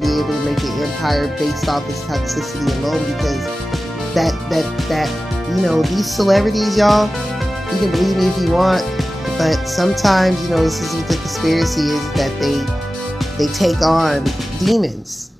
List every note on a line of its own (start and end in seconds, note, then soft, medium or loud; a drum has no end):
0.00 0.28 G3 medium
0.00 0.32 G4 loud
0.00 2.11 A4 medium
0.00 2.11 C5 medium
0.00 2.11 E5 medium
0.00 2.11 C6 medium
0.04 0.15 A1 loud
0.04 1.07 A2 loud
0.04 1.07 A3 medium
0.04 1.07 C4 medium
0.04 1.07 E4 medium
0.04 1.07 C5 loud
0.04 kick loud
0.04 closed hi-hat loud
0.18 0.28 A1 medium
0.18 closed hi-hat medium
0.30 0.80 A3 medium
0.30 0.85 A4 loud
0.30 open hi-hat loud
0.44 0.54 A1 medium
0.44 closed hi-hat medium
0.57 0.67 A1 loud
0.57 kick loud
0.57 snare loud
0.57 closed hi-hat loud
0.70 0.80 A1 medium
0.70 closed hi-hat medium
0.82 0.94 A1 medium
0.82 1.85 C4 medium
0.82 1.84 C5 loud
0.82 open hi-hat loud
0.97 1.07 A1 medium
0.97 closed hi-hat medium
1.10 1.20 E1 loud
1.10 1.33 A2 medium
1.10 1.33 A3 medium
1.10 1.33 C4 medium
1.10 1.33 E4 medium
1.10 1.33 C5 medium
1.10 kick loud
1.10 closed hi-hat loud
1.23 1.33 E1 medium
1.23 closed hi-hat medium
1.36 2.12 A2 medium
1.36 2.12 A3 medium
1.36 2.12 C4 medium
1.36 2.12 E4 medium
1.36 2.12 C5 medium
1.36 open hi-hat loud
1.49 1.60 E1 medium
1.49 closed hi-hat medium
1.63 1.73 A1 loud
1.63 kick loud
1.63 snare loud
1.63 closed hi-hat loud
1.76 1.86 A1 medium
1.76 closed hi-hat medium
1.89 1.99 A1 medium
1.89 open hi-hat loud
2.02 2.12 A1 medium
2.02 closed hi-hat medium
2.14 2.25 A#1 loud
2.14 3.44 A#2 medium
2.14 3.44 A#3 medium
2.14 2.40 C4 medium
2.14 3.44 D4 medium
2.14 6.32 F4 medium
2.14 3.44 F4 medium
2.14 2.42 C5 loud
2.14 6.32 D5 medium
2.14 3.44 D5 medium
2.14 4.24 F5 medium
2.14 6.32 D6 medium
2.14 kick loud
2.14 closed hi-hat loud
2.28 2.38 A#1 medium
2.28 closed hi-hat medium
2.41 2.91 A#3 medium
2.41 2.95 A#4 loud
2.41 open hi-hat medium
2.55 2.65 A#1 medium
2.55 closed hi-hat medium
2.67 2.78 A#1 loud
2.67 kick loud
2.67 snare loud
2.67 closed hi-hat loud
2.81 2.91 A#1 medium
2.81 closed hi-hat medium
2.93 3.04 A#1 medium
2.93 3.19 C4 medium
2.93 3.21 C5 loud
2.93 open hi-hat loud
3.07 3.17 A#1 medium
3.07 closed hi-hat medium
3.19 3.31 A#1 loud
3.19 3.45 D4 medium
3.19 3.47 D5 loud
3.19 kick loud
3.19 closed hi-hat medium
3.34 3.44 F2 medium
3.34 closed hi-hat medium
3.45 4.23 A#2 medium
3.45 4.23 A#3 medium
3.45 3.72 A#3 medium
3.45 4.23 D4 medium
3.45 4.23 F4 medium
3.45 3.70 A#4 medium
3.45 4.23 D5 loud
3.45 open hi-hat loud
3.60 3.70 A#1 medium
3.60 closed hi-hat medium
3.72 3.98 A#3 medium
3.72 4.00 A#4 loud
3.72 kick loud
3.72 snare loud
3.72 closed hi-hat medium
3.86 3.96 A#1 medium
3.86 closed hi-hat medium
3.98 4.09 A#1 medium
3.98 4.49 A3 medium
3.98 4.53 A4 loud
3.98 open hi-hat loud
4.12 4.23 A#1 medium
4.12 closed hi-hat medium
4.26 4.36 A#1 loud
4.26 5.28 A#2 loud
4.26 5.28 A#3 medium
4.26 5.28 D4 medium
4.26 5.28 F4 medium
4.26 5.28 D5 loud
4.26 14.72 G5 medium
4.26 kick loud
4.26 closed hi-hat loud
4.39 4.49 A#1 medium
4.39 closed hi-hat medium
4.51 5.02 A#3 medium
4.51 5.02 A#4 medium
4.51 open hi-hat loud
4.65 4.75 A#1 medium
4.65 closed hi-hat medium
4.78 4.88 A#1 loud
4.78 kick loud
4.78 snare loud
4.78 closed hi-hat medium
4.92 5.02 A#1 medium
4.92 closed hi-hat medium
5.04 5.15 A#1 medium
5.04 6.06 A#3 medium
5.04 6.05 A#4 medium
5.04 snare medium
5.04 open hi-hat loud
5.18 5.28 A#1 medium
5.18 closed hi-hat medium
5.31 5.41 A#2 medium
5.31 5.54 A#2 medium
5.31 5.54 A#3 medium
5.31 5.54 D4 medium
5.31 5.54 F4 medium
5.31 5.54 D5 medium
5.31 kick loud
5.31 closed hi-hat loud
5.44 5.54 A#1 medium
5.44 closed hi-hat medium
5.57 6.33 A#2 medium
5.57 6.33 A#3 medium
5.57 6.33 D4 medium
5.57 6.33 F4 medium
5.57 6.33 D5 medium
5.57 open hi-hat loud
5.71 5.81 A#2 medium
5.71 closed hi-hat medium
5.84 5.94 A#2 loud
5.84 kick loud
5.84 snare loud
5.84 closed hi-hat medium
5.97 6.07 A#2 medium
5.97 closed hi-hat medium
6.10 6.20 A#1 loud
6.10 open hi-hat loud
6.23 6.33 A#2 medium
6.23 closed hi-hat medium
6.35 6.46 C2 loud
6.35 7.65 C3 medium
6.35 7.65 G3 medium
6.35 7.65 C4 medium
6.35 6.43 C4 medium
6.35 7.65 E4 medium
6.35 6.41 C5 loud
6.35 10.53 C5 medium
6.35 7.65 C5 medium
6.35 10.53 E5 medium
6.35 8.45 E6 medium
6.35 kick loud
6.35 closed hi-hat medium
6.49 6.59 C2 medium
6.49 closed hi-hat medium
6.61 7.12 A3 medium
6.61 7.16 A4 loud
6.61 open hi-hat loud
6.76 6.86 C2 medium
6.76 closed hi-hat medium
6.89 6.99 C2 loud
6.89 kick loud
6.89 snare loud
6.89 closed hi-hat medium
7.02 7.12 C2 medium
7.02 closed hi-hat soft
7.14 7.25 C2 medium
7.14 7.40 B3 medium
7.14 7.39 B4 loud
7.14 open hi-hat loud
7.28 7.38 C2 medium
7.28 closed hi-hat soft
7.41 7.52 C2 loud
7.41 7.67 C4 medium
7.41 7.68 C5 loud
7.41 kick loud
7.41 closed hi-hat loud
7.55 7.65 G1 medium
7.55 closed hi-hat medium
7.66 8.44 C3 medium
7.66 8.44 G3 medium
7.66 7.93 A3 medium
7.66 8.44 C4 medium
7.66 8.44 E4 medium
7.66 7.91 A4 medium
7.66 8.44 C5 loud
7.66 open hi-hat loud
7.81 7.91 C2 medium
7.81 closed hi-hat medium
7.93 8.04 C2 loud
7.93 8.19 A3 medium
7.93 8.18 A4 loud
7.93 kick loud
7.93 snare loud
7.93 closed hi-hat medium
8.08 8.18 C2 medium
8.08 closed hi-hat medium
8.19 8.31 C2 medium
8.19 8.70 G3 medium
8.19 8.74 G4 loud
8.19 open hi-hat loud
8.34 8.44 C2 medium
8.34 closed hi-hat medium
8.47 8.57 C2 loud
8.47 9.49 C3 loud
8.47 9.49 G3 medium
8.47 9.49 C4 medium
8.47 9.49 E4 medium
8.47 9.49 C5 loud
8.47 12.64 D6 medium
8.47 kick loud
8.47 closed hi-hat medium
8.60 8.70 C2 medium
8.60 closed hi-hat medium
8.72 9.22 A3 medium
8.72 9.21 A4 medium
8.72 open hi-hat loud
8.87 8.96 C2 medium
8.87 closed hi-hat medium
8.99 9.10 C2 loud
8.99 kick loud
8.99 snare loud
8.99 closed hi-hat loud
9.13 9.23 C2 medium
9.13 closed hi-hat medium
9.25 9.36 C2 medium
9.25 10.28 C4 medium
9.25 10.26 C5 loud
9.25 open hi-hat loud
9.39 9.49 C2 medium
9.39 closed hi-hat medium
9.52 9.62 G1 loud
9.52 9.75 C3 medium
9.52 9.75 G3 medium
9.52 9.75 C4 medium
9.52 9.75 E4 medium
9.52 9.75 C5 medium
9.52 kick loud
9.52 closed hi-hat medium
9.65 9.75 G1 medium
9.65 closed hi-hat medium
9.78 10.54 C3 medium
9.78 10.54 G3 medium
9.78 10.54 C4 medium
9.78 10.54 E4 medium
9.78 10.54 C5 medium
9.78 open hi-hat loud
9.92 10.02 G1 medium
9.92 closed hi-hat medium
10.04 10.15 C2 loud
10.04 kick loud
10.04 snare loud
10.04 closed hi-hat medium
10.18 10.28 C2 medium
10.18 closed hi-hat medium
10.31 10.41 C2 medium
10.31 open hi-hat loud
10.44 10.54 C2 medium
10.44 closed hi-hat medium
10.56 10.67 G1 loud
10.56 11.86 G2 medium
10.56 11.86 G3 medium
10.56 10.82 A3 medium
10.56 11.86 B3 medium
10.56 11.86 D4 medium
10.56 10.84 A4 loud
10.56 14.72 B4 medium
10.56 11.86 B4 medium
10.56 14.72 D5 medium
10.56 kick loud
10.56 closed hi-hat loud
10.71 10.81 G1 medium
10.71 closed hi-hat medium
10.82 11.33 G3 medium
10.82 11.37 G4 loud
10.82 open hi-hat loud
10.97 11.07 G1 medium
10.97 closed hi-hat medium
11.10 11.20 G1 loud
11.10 kick loud
11.10 snare loud
11.10 closed hi-hat loud
11.23 11.33 G1 medium
11.23 closed hi-hat medium
11.35 11.46 G1 loud
11.35 11.61 A3 medium
11.35 11.63 A4 loud
11.35 open hi-hat loud
11.50 11.60 G1 medium
11.50 closed hi-hat medium
11.62 11.73 G1 loud
11.62 12.12 B3 medium
11.62 12.16 B4 loud
11.62 kick loud
11.62 closed hi-hat medium
11.76 11.86 D2 medium
11.76 closed hi-hat medium
11.89 12.65 G2 medium
11.89 12.65 G3 medium
11.89 12.65 B3 medium
11.89 12.65 D4 medium
11.89 12.65 B4 loud
11.89 open hi-hat loud
12.02 12.12 G1 medium
12.02 closed hi-hat medium
12.14 12.25 G1 loud
12.14 12.40 G3 medium
12.14 12.42 G4 loud
12.14 kick loud
12.14 snare loud
12.14 closed hi-hat medium
12.29 12.39 G1 medium
12.29 closed hi-hat medium
12.40 12.52 G1 loud
12.40 14.22 B3 medium
12.40 14.21 B4 loud
12.40 open hi-hat loud
12.55 12.65 G1 medium
12.55 closed hi-hat soft
12.67 12.78 G1 loud
12.67 13.70 G2 loud
12.67 13.70 G3 medium
12.67 13.70 B3 medium
12.67 13.70 D4 medium
12.67 13.70 B4 loud
12.67 14.72 E6 medium
12.67 kick loud
12.67 closed hi-hat loud
12.81 12.91 G1 medium
12.81 closed hi-hat medium
12.94 open hi-hat loud
13.08 13.17 G1 medium
13.08 closed hi-hat medium
13.20 13.31 G1 loud
13.20 kick loud
13.20 snare loud
13.20 closed hi-hat loud
13.34 13.44 G1 medium
13.34 closed hi-hat medium
13.47 13.57 G1 medium
13.47 open hi-hat loud
13.60 13.70 G1 medium
13.60 closed hi-hat medium
13.73 13.83 D2 loud
13.73 13.96 G2 medium
13.73 13.96 G3 medium
13.73 13.96 B3 medium
13.73 13.96 D4 medium
13.73 13.96 B4 medium
13.73 kick loud
13.73 closed hi-hat loud
13.86 13.97 D2 medium
13.86 open hi-hat medium
13.99 14.72 G2 medium
13.99 14.72 G3 medium
13.99 14.72 B3 medium
13.99 14.72 D4 medium
13.99 14.72 B4 medium
13.99 open hi-hat loud
14.13 14.23 D2 medium
14.13 closed hi-hat medium
14.26 14.36 G1 loud
14.26 kick loud
14.26 snare loud
14.26 closed hi-hat loud
14.39 14.49 G1 medium
14.39 snare medium
14.39 closed hi-hat medium
14.52 14.62 G1 medium
14.52 open hi-hat loud
14.65 14.72 G1 medium
14.65 snare medium
14.65 closed hi-hat medium